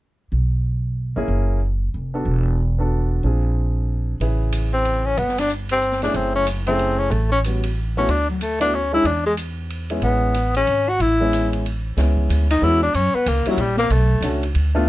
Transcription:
0.32 B1
1.16 G#1 A#3 C#4 E4 G#4
1.28 F#1
1.94 F1
2.14 B3 D4 F#4 A4
2.25 E1
2.79 B3 D4 F#4 A4
3.23 A#1 C4 D4 F4 G#4
4.20 A1 C#3 E4 G#4 B4, ride
4.52 hi-hat pedal, ride
4.74 C4
4.85 ride
5.06 C#4
5.17 G1 B3, ride
5.28 snare
5.38 D4, snare, ride
5.49 hi-hat pedal
5.69 C4, ride
5.81 hi-hat pedal
5.92 snare
6.02 A3 C#4 D4 E4 G#4, snare, ride
6.14 F#1 C4, ride
6.35 C#4
6.47 hi-hat pedal, ride
6.67 C#3 A3 C4 E4 G#4, ride
6.79 ride
6.99 C#4
7.11 A1 A3, ride
7.32 C#4
7.44 G3 B3 C#4 F#4, hi-hat pedal, ride
7.64 ride
7.97 A3 B3 C#4 E4 F#4
8.08 D2 D4, ride
8.30 F#3
8.41 A3, hi-hat pedal, ride
8.60 A3 B3 D4 E4 F#4, ride
8.74 C#4
8.92 G#3 C#4 D4 E4
9.04 E2 D4, ride
9.26 G#3
9.37 hi-hat pedal, ride
9.70 ride
9.90 G#3 B3 C#4 E4, ride
10.02 A1 B3, ride
10.34 hi-hat pedal, ride
10.55 C#4, ride
10.67 G#1, ride
10.89 F#4
11.00 A1 E4, ride
11.20 G#3 B3 C#4 E4
11.33 hi-hat pedal, ride
11.53 ride
11.66 ride
11.97 C#2 G#3 B3 C#4 E4, snare, ride
12.17 kick
12.29 D2, hi-hat pedal, ride
12.50 D#4, ride
12.62 E2 G#3 B3 C#4 E4 F#4
12.83 D4
12.94 F#2 C#4, ride
13.14 B3, muted upright bass stroke
13.26 C#2 A#3, hi-hat pedal, ride
13.45 G3 A#3 C#4 E4, muted upright bass stroke, ride
13.50 F#3
13.57 A#1 G3, ride
13.77 A#3, snare
13.90 B1 A3, ride
14.21 C#2 A3 C#4 D4 F#4, hi-hat pedal, ride
14.43 ride
14.55 D2, ride
14.75 A3 B3 D4 F4

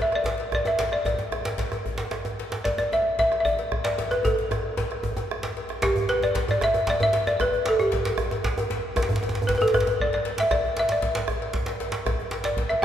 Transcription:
0.02 E5
0.12 D5, bombo rim, cowbell, djembe slap
0.24 bombo rim, djembe slap, djembe tone, djembe bass
0.38 cowbell, djembe slap
0.52 D5, bombo rim, bombo low, djembe slap, djembe tone
0.65 E5, bombo rim, cowbell, djembe tone
0.79 bombo rim, cowbell, djembe slap, djembe tone
0.92 D5, bombo rim
1.05 D5, bombo low, cowbell, djembe tone, djembe bass
1.19 bombo rim, djembe slap, djembe tone
1.32 bombo rim, cowbell, djembe slap, djembe tone
1.45 djembe slap
1.58 bombo low, cowbell, djembe slap
1.72 bombo rim, cowbell, djembe slap, djembe tone
1.85 bombo rim, djembe tone, djembe bass
1.98 cowbell, djembe slap
2.00 djembe slap
2.11 bombo rim, djembe slap
2.13 djembe slap
2.25 bombo rim, cowbell, djembe tone
2.39 bombo rim, cowbell, djembe slap
2.52 bombo rim, djembe slap
2.64 D5, bombo low, cowbell, djembe slap, djembe bass
2.78 D5, bombo rim, djembe slap, djembe tone
2.92 E5, cowbell, djembe tone
3.19 E5, bombo low, cowbell, djembe slap
3.32 bombo rim, cowbell, djembe slap
3.40 E5
3.45 D5, bombo rim, djembe tone, djembe bass
3.59 cowbell, djembe slap
3.72 bombo rim, bombo low
3.84 D5, bombo rim, cowbell, djembe slap
3.98 bombo rim, cowbell, djembe slap, djembe tone
4.11 B4, bombo rim, djembe tone
4.25 A4, bombo low, cowbell, djembe tone, djembe bass
4.39 djembe slap
4.51 bombo rim, cowbell, djembe slap, djembe tone
4.77 bombo rim, bombo low, cowbell, djembe slap, djembe tone
4.91 bombo rim, cowbell, djembe slap
5.03 djembe tone, djembe bass
5.17 cowbell, djembe slap, djembe tone
5.30 bombo rim, djembe bass
5.43 bombo rim, cowbell, djembe slap, djembe bass
5.57 cowbell, djembe slap
5.69 bombo rim, djembe slap
5.82 G4, bombo rim, bombo low, cowbell, djembe slap, djembe bass
5.96 bombo rim, djembe tone, djembe bass
6.09 B4, cowbell, djembe slap
6.23 D5, djembe tone
6.35 bombo low, cowbell, djembe slap
6.48 D5, bombo rim, cowbell, djembe tone, djembe bass
6.61 E5, bombo rim, djembe slap, djembe bass
6.74 cowbell, djembe tone
6.87 D5, bombo low, djembe slap
7.00 E5, cowbell, djembe tone, djembe bass
7.13 cowbell, djembe slap
7.27 D5, djembe tone
7.40 B4, bombo rim, bombo low, cowbell, djembe bass
7.53 bombo rim, djembe tone
7.66 A4, cowbell, djembe slap
7.79 G4, djembe tone
7.92 bombo low, cowbell, djembe slap, djembe tone
8.05 bombo rim, cowbell, djembe slap
8.18 bombo rim, djembe tone, djembe bass
8.31 cowbell, djembe tone
8.44 bombo low, djembe slap
8.57 cowbell, djembe tone
8.70 cowbell, djembe slap, djembe tone
8.96 bombo rim, bombo low, cowbell, djembe tone, djembe bass
9.03 djembe slap
9.09 bombo rim, djembe tone, djembe bass
9.16 djembe slap
9.23 cowbell, djembe tone
9.29 djembe tone
9.35 djembe slap
9.42 djembe bass
9.47 B4, bombo low, cowbell, djembe slap
9.55 B4, djembe tone
9.61 A4, bombo rim, cowbell, djembe tone
9.68 djembe slap
9.74 B4, bombo rim, djembe bass
9.80 djembe slap
9.87 cowbell, djembe tone
10.00 D5, bombo low
10.13 D5, cowbell, djembe tone
10.25 cowbell, djembe slap
10.38 E5, djembe slap
10.51 D5, bombo rim, bombo low, cowbell, djembe slap, djembe bass
10.64 bombo rim, djembe tone
10.77 E5, cowbell, djembe slap
10.89 D5, bombo rim, djembe slap
11.02 bombo rim, bombo low, cowbell, djembe slap
11.15 bombo rim, cowbell, djembe slap, djembe tone
11.28 bombo rim, djembe bass
11.42 cowbell, djembe slap
11.53 bombo low, djembe slap
11.66 cowbell, djembe slap, djembe tone
11.80 cowbell, djembe slap
11.92 bombo rim, djembe slap
12.06 bombo rim, bombo low, cowbell, djembe bass
12.19 bombo rim, djembe tone
12.31 cowbell, djembe slap
12.44 D5, djembe slap
12.57 bombo low, cowbell, djembe slap
12.69 E5, bombo rim, cowbell, djembe tone

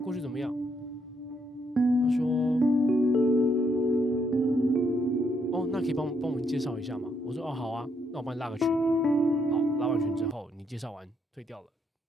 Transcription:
Already playing: D4
1.76 B3
2.62 D4
2.89 F#4
3.15 A4
4.33 C4
4.76 F4
8.62 E4
9.04 D4

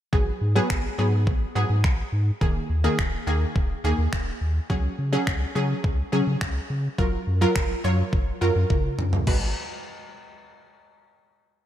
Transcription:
0.13 G#1 F#3 B3 G#4, kick
0.41 G#2
0.56 F#3 B3 G#4
0.70 G#1, finger snap, kick
0.98 G#2 F#3 B3 G#4
1.27 G#1, kick
1.55 G#2 F#3 B3 G#4
1.70 G#2
1.84 G#1, finger snap, kick
2.12 G#2
2.41 D#1 D#3 A#3 G#4, kick
2.70 D#2
2.84 D#3 A#3 G#4
2.99 D#1, finger snap, kick
3.27 D#2 D#3 A#3 G#4
3.56 D#1, kick
3.84 D#2 D#3 A#3 G#4
3.98 D#2
4.13 D#1, finger snap, kick
4.41 D#2
4.70 C#2 F#3 C#4 G#4, kick
4.99 C#3
5.13 F#3 C#4 G#4
5.27 C#2, finger snap, kick
5.55 C#3 F#3 C#4 G#4
5.84 C#2, kick
6.12 C#3 F#3 C#4 G#4
6.27 C#3
6.41 C#2, finger snap, kick
6.70 C#3
6.98 F#1 F#3 F4 A#4, kick
7.27 F#2
7.41 F#3 F4 A#4
7.56 F#1, finger snap, kick
7.84 F#2 F#3 F4 C#5
8.13 F#1, kick
8.41 F#2 F#3 F4 A#4
8.56 F#2
8.70 F#1, kick, high tom
8.99 F#2, mid tom
9.13 floor tom
9.27 G#1 G#3 F#4 B4, kick, crash

